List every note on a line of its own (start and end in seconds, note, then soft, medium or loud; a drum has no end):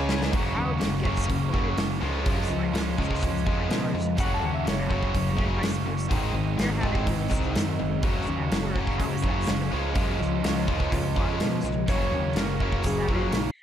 0.00 0.35 C#2 medium
0.00 0.31 C#3 medium
0.00 0.33 C#3 medium
0.00 0.32 G#3 loud
0.00 0.33 G#3 medium
0.00 0.32 C#4 loud
0.00 0.33 C#4 medium
0.00 0.33 C#4 loud
0.00 0.33 G#4 medium
0.00 0.33 C#5 medium
0.09 snare medium
0.22 snare medium
0.31 0.56 F#1 medium
0.31 0.55 F#2 medium
0.31 1.04 F#2 medium
0.31 0.55 C#3 medium
0.31 1.04 C#3 medium
0.31 0.56 F#3 medium
0.31 1.05 F#3 medium
0.31 kick loud
0.31 open hi-hat soft
0.35 1.05 A#3 medium
0.35 1.05 C#4 medium
0.35 1.03 F#4 medium
0.56 0.80 D#2 medium
0.56 0.78 F#2 medium
0.56 0.79 C#3 medium
0.80 1.28 F#1 medium
0.80 1.02 F#2 medium
0.80 1.02 C#3 medium
0.80 snare medium
0.80 open hi-hat soft
1.03 1.27 F#2 medium
1.03 1.27 C#3 medium
1.03 1.99 C#3 medium
1.03 1.27 F#3 medium
1.03 2.01 F#3 medium
1.03 2.00 A#3 medium
1.03 2.02 C#4 medium
1.03 2.00 F#4 medium
1.03 kick medium
1.08 2.01 F#2 medium
1.17 kick medium
1.28 1.76 F#1 medium
1.28 1.50 F#2 medium
1.28 1.51 C#3 medium
1.28 kick medium
1.28 open hi-hat soft
1.53 1.75 F#2 medium
1.53 1.76 C#3 medium
1.53 1.76 F#3 medium
1.53 kick medium
1.76 2.00 F#1 medium
1.76 1.99 F#2 medium
1.76 1.99 C#3 medium
1.76 snare medium
1.76 open hi-hat soft
2.00 2.25 C#2 medium
2.00 2.72 C#3 medium
2.00 2.24 C#3 medium
2.00 2.72 F3 medium
2.00 2.24 F3 medium
2.00 2.25 G#3 medium
2.00 2.75 G#3 medium
2.00 2.76 C#4 medium
2.00 2.73 F4 medium
2.25 2.49 F#2 medium
2.25 2.48 C#3 medium
2.25 2.48 F3 medium
2.25 2.49 G#3 medium
2.25 kick medium
2.25 open hi-hat soft
2.50 2.72 C#2 medium
2.50 2.71 C#3 medium
2.50 2.71 F3 medium
2.73 2.96 C#2 medium
2.73 3.92 C#3 medium
2.73 2.95 C#3 medium
2.73 2.95 F3 medium
2.73 3.93 F3 medium
2.73 4.18 G#3 medium
2.73 3.94 C#4 medium
2.73 snare loud
2.73 open hi-hat soft
2.77 3.94 F4 medium
2.98 3.21 C#2 medium
2.98 3.20 C#3 medium
2.98 3.21 F3 medium
2.98 3.21 G#3 medium
2.98 kick medium
3.11 kick medium
3.23 3.45 C#2 medium
3.23 3.44 C#3 medium
3.23 3.44 F3 medium
3.23 kick medium
3.23 open hi-hat soft
3.46 3.68 F2 medium
3.46 3.69 C#3 medium
3.46 3.69 F3 medium
3.46 3.69 G#3 medium
3.46 kick medium
3.69 3.92 B2 medium
3.69 3.92 C#3 medium
3.69 3.92 F3 medium
3.69 snare medium
3.69 open hi-hat soft
3.94 4.17 F2 medium
3.94 4.16 C#3 medium
3.94 4.16 F3 medium
4.15 4.41 F#1 medium
4.15 4.87 F#2 medium
4.15 4.41 F#2 medium
4.15 4.88 C#3 medium
4.15 4.41 C#3 medium
4.15 4.89 F#3 medium
4.15 4.41 F#3 medium
4.15 4.88 A#3 medium
4.15 4.88 C#4 medium
4.15 4.86 F#4 medium
4.15 kick medium
4.15 open hi-hat soft
4.20 4.31 F#5 medium
4.34 4.44 A5 medium
4.42 4.66 D#2 medium
4.42 4.64 F#2 medium
4.42 4.64 C#3 medium
4.42 4.54 F#5 medium
4.55 4.66 E5 medium
4.65 5.13 F#1 medium
4.65 4.87 F#2 medium
4.65 4.87 C#3 medium
4.65 snare medium
4.65 open hi-hat soft
4.69 5.15 C#5 medium
4.88 5.12 F#2 medium
4.88 6.08 F#2 medium
4.88 5.13 C#3 medium
4.88 6.09 C#3 medium
4.88 6.09 F#3 medium
4.88 5.13 F#3 medium
4.88 6.09 A#3 medium
4.88 6.08 C#4 medium
4.88 6.08 F#4 medium
4.88 kick medium
5.03 kick medium
5.14 5.61 F#1 medium
5.14 5.35 F#2 medium
5.14 5.36 C#3 medium
5.14 kick medium
5.14 open hi-hat soft
5.37 5.60 F#2 medium
5.37 5.61 C#3 medium
5.37 5.61 F#3 medium
5.37 kick medium
5.62 6.09 F#1 medium
5.62 5.84 F#2 medium
5.62 5.84 C#3 medium
5.62 snare medium
5.62 open hi-hat soft
5.86 6.08 F#2 medium
5.86 6.08 C#3 medium
6.08 6.33 G#1 medium
6.08 6.80 G#2 medium
6.08 6.32 G#2 medium
6.08 6.33 D#3 medium
6.08 6.81 D#3 medium
6.08 6.33 G#3 medium
6.08 6.83 G#3 medium
6.08 6.82 C4 medium
6.08 kick medium
6.08 open hi-hat soft
6.12 6.81 D#4 medium
6.12 6.81 G#4 medium
6.33 6.57 G#1 medium
6.33 6.55 G#2 medium
6.33 6.56 D#3 medium
6.57 6.82 G#1 medium
6.57 6.80 G#2 medium
6.57 6.80 D#3 medium
6.57 snare medium
6.57 open hi-hat soft
6.81 7.06 G#1 medium
6.81 7.04 G#2 medium
6.81 7.04 D#3 medium
6.81 8.02 D#3 medium
6.81 7.05 G#3 medium
6.81 8.03 G#3 medium
6.81 8.02 C4 medium
6.81 8.01 D#4 medium
6.81 8.04 G#4 medium
6.81 kick medium
6.85 8.01 G#2 medium
6.95 kick medium
7.05 7.30 G#1 medium
7.05 7.28 G#2 medium
7.05 7.28 D#3 medium
7.05 kick medium
7.05 open hi-hat soft
7.29 7.54 C2 medium
7.29 7.53 G#2 medium
7.29 7.53 D#3 medium
7.29 7.53 G#3 medium
7.29 kick medium
7.54 7.79 F#2 medium
7.54 7.76 G#2 medium
7.54 7.76 D#3 medium
7.54 snare medium
7.54 open hi-hat soft
7.79 8.03 F#1 medium
7.79 8.01 G#2 medium
7.79 8.01 D#3 medium
8.01 8.26 F#1 medium
8.01 8.73 F#2 medium
8.01 8.25 F#2 medium
8.01 8.73 C#3 medium
8.01 8.26 C#3 medium
8.01 8.74 F#3 medium
8.01 8.26 F#3 medium
8.01 8.73 A#3 medium
8.01 8.73 C#4 medium
8.01 8.71 F#4 medium
8.01 kick loud
8.01 open hi-hat soft
8.26 8.51 D#2 medium
8.26 8.48 F#2 medium
8.26 8.49 C#3 medium
8.51 8.98 F#1 medium
8.51 8.73 F#2 medium
8.51 8.74 C#3 medium
8.51 snare loud
8.51 open hi-hat soft
8.72 8.98 F#2 medium
8.72 9.71 F#2 medium
8.72 9.68 C#3 medium
8.72 8.98 C#3 medium
8.72 9.70 F#3 medium
8.72 9.70 A#3 medium
8.72 9.72 C#4 medium
8.72 9.69 F#4 medium
8.72 kick medium
8.77 8.99 F#3 medium
8.87 kick medium
9.00 9.46 F#1 medium
9.00 9.21 F#2 medium
9.00 9.21 C#3 medium
9.00 kick medium
9.00 open hi-hat soft
9.22 9.45 F#2 medium
9.22 9.46 C#3 medium
9.22 9.46 F#3 medium
9.22 kick medium
9.47 9.71 F#1 medium
9.47 9.69 F#2 medium
9.47 9.69 C#3 medium
9.47 snare medium
9.47 open hi-hat soft
9.70 9.95 C#2 medium
9.70 10.41 C#3 medium
9.70 9.94 C#3 medium
9.70 10.42 F3 medium
9.70 9.94 F3 medium
9.70 10.44 G#3 medium
9.70 9.95 G#3 medium
9.70 10.44 C#4 medium
9.74 10.43 F4 medium
9.95 10.19 F#2 medium
9.95 10.18 C#3 medium
9.95 10.18 F3 medium
9.95 10.18 G#3 medium
9.95 kick medium
9.95 open hi-hat soft
10.19 10.44 C#2 medium
10.19 10.41 C#3 medium
10.19 10.41 F3 medium
10.42 10.67 C#2 medium
10.42 11.62 C#3 medium
10.42 10.66 C#3 medium
10.42 11.62 F3 medium
10.42 10.66 F3 medium
10.42 11.88 G#3 medium
10.42 11.63 C#4 medium
10.42 11.64 F4 medium
10.42 snare medium
10.42 open hi-hat soft
10.67 10.91 C#2 medium
10.67 10.90 C#3 medium
10.67 10.91 F3 medium
10.67 10.91 G#3 medium
10.67 kick medium
10.80 kick medium
10.92 11.15 C#2 medium
10.92 11.14 C#3 medium
10.92 11.13 F3 medium
10.92 kick medium
10.92 open hi-hat soft
11.16 11.40 F2 medium
11.16 11.38 C#3 medium
11.16 11.39 F3 medium
11.16 11.39 G#3 medium
11.16 kick medium
11.40 11.62 B2 medium
11.40 11.62 C#3 medium
11.40 11.62 F3 medium
11.40 snare medium
11.40 open hi-hat soft
11.63 11.87 B1 medium
11.63 11.86 C#3 medium
11.63 11.86 F3 medium
11.87 12.11 F#1 medium
11.87 12.58 F#2 medium
11.87 12.11 F#2 medium
11.87 12.58 C#3 medium
11.87 12.11 C#3 medium
11.87 12.59 F#3 medium
11.87 12.12 F#3 medium
11.87 12.59 A#3 medium
11.87 12.59 C#4 medium
11.87 12.58 F#4 medium
11.87 12.35 C#5 medium
11.87 kick medium
11.87 open hi-hat soft
12.12 12.35 D#2 medium
12.12 12.35 F#2 medium
12.12 12.35 C#3 medium
12.35 12.82 F#1 medium
12.35 12.58 F#2 medium
12.35 12.58 C#3 medium
12.35 12.84 A#4 medium
12.35 snare loud
12.35 open hi-hat soft
12.59 12.83 F#2 medium
12.59 13.51 F#2 medium
12.59 12.83 C#3 medium
12.59 13.51 C#3 medium
12.59 13.51 F#3 medium
12.59 12.84 F#3 medium
12.59 13.51 A#3 medium
12.59 13.51 C#4 medium
12.59 13.51 F#4 medium
12.59 kick medium
12.72 kick medium
12.84 13.30 F#1 medium
12.84 13.06 F#2 medium
12.84 13.06 C#3 medium
12.84 13.09 G#4 medium
12.84 kick medium
12.84 open hi-hat soft
13.08 13.31 F#2 medium
13.08 13.31 C#3 medium
13.08 13.31 F#3 loud
13.08 13.33 F#4 medium
13.08 kick medium
13.32 13.51 A#1 medium
13.32 13.51 F#2 medium
13.32 13.51 C#3 medium
13.32 13.51 D#4 medium
13.32 snare medium
13.32 open hi-hat soft